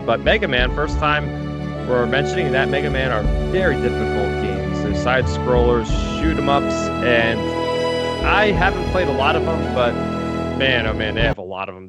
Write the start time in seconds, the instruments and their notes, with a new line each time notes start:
Already playing: tuba C#2, double bass section C#2, cello section C#3, french horn section G#3, viola section G#4 C#5, violin section G#4 E5 G#5, trumpet G#4
0.26 taiko low
0.59 double bass section D2, tuba D2, cello section D3, french horn section A3, trumpet A4, viola section A4 D5, violin section A4 D5 F#5, taiko
0.92 taiko low
1.25 cello section F#3, french horn section D4, trumpet D5, violin section D5
1.58 cello section F#3, french horn section D4, trumpet D5, violin section D5
1.75 cello section G#3, french horn section E4, violin section E5, trumpet E5
1.91 cello section A3, french horn section F#4, violin section F#5, trumpet F#5
2.91 taiko low
3.23 cello section A3, french horn section F#4, trumpet F#5, violin section F#5, taiko
3.57 taiko low
4.56 cello section F#3, french horn section D4, trumpet D5, violin section D5
4.90 taiko low-mid
5.22 cello section D3, french horn section A3, trumpet A4, violin section A4, taiko low-mid
5.56 taiko low
5.88 tuba E1, double bass section E2, cello section G#3, french horn section E4, viola section G#4 B4, trumpet E5, violin section E5 G#5, taiko
6.22 taiko low
7.21 cello section E4, french horn section B4, trumpet B5, violin section B5
8.21 taiko low
8.54 cello section B3, french horn section G#4, trumpet G#5, violin section G#5, taiko
8.87 taiko low
9.19 cello section A3, french horn section F#4, violin section F#5, trumpet F#5
9.41 cello section G#3, french horn section E4, violin section E5, trumpet E5
9.63 cello section A3, violin section F#5, trumpet F#5
9.67 french horn section F#4
9.86 cello section G#3, french horn section E4, violin section E5, trumpet E5
10.86 taiko low
11.19 tuba F#1, double bass section F#2, timpani F#2, cello section C#3, french horn section A3, trumpet A4, viola section A4, violin section A4 C#5 F#5, taiko
11.27 timpani F#2